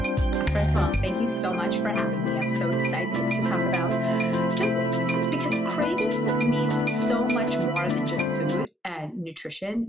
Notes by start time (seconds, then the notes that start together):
Already playing: G3 C4 D4 F4 C5 G5 G6
0.04 claves
0.17 kick, shaker
0.32 G3 C4 D4 F4 C5, shaker
0.47 D2, finger snap, claves, shaker
0.75 G3 C4 D4 F4 D5, shaker
0.93 G1, claves, shaker
1.04 C3 G3 A3 C4 E4 G4 C5 E5 B5 B6, claves, shaker
1.36 shaker
1.51 A3 C4 E4 G4 C5, claves, shaker
1.66 shaker
1.94 A3 C4 E4 G4 C5, claves, shaker
2.12 shaker
2.24 A3 C4 E4 G4 C5, shaker
2.42 claves
2.55 shaker
2.70 A3 C4 E4 G4 C5, shaker
2.85 claves, shaker
3.12 F3 A3 C4 E4 F4 D5, shaker
3.31 claves, shaker
3.42 A3 C4 E4 F4 C5, shaker
3.74 claves, shaker
3.89 A3 C4 E4 F4 C5, shaker
4.04 shaker
4.20 claves
4.31 A3 C4 E4 F4 C5, shaker
4.50 shaker
4.61 A3 C4 E4 F4 C5, claves, shaker
4.92 shaker
5.07 A3 C4 E4 F4 C5, claves, shaker
5.22 shaker
5.50 A3 C4 E4 F4 D5, claves, shaker
5.69 shaker
5.80 D3 A3 B3 D4 E4 B4, shaker
5.98 claves
6.11 shaker
6.26 A3 B3 D4 E4 B4, shaker
6.41 claves, shaker
6.69 A3 B3 D4 E4 B4, shaker
6.87 claves, shaker
6.98 A3 B3 D4 E4 B4, shaker
7.30 claves, shaker
7.45 A3 B3 D4 E4 B4, shaker
7.60 shaker
7.76 claves
7.87 A3 B3 D4 E4 D5, shaker
8.06 shaker
8.17 G3 C4 D4 F4 C5, claves, shaker
8.49 shaker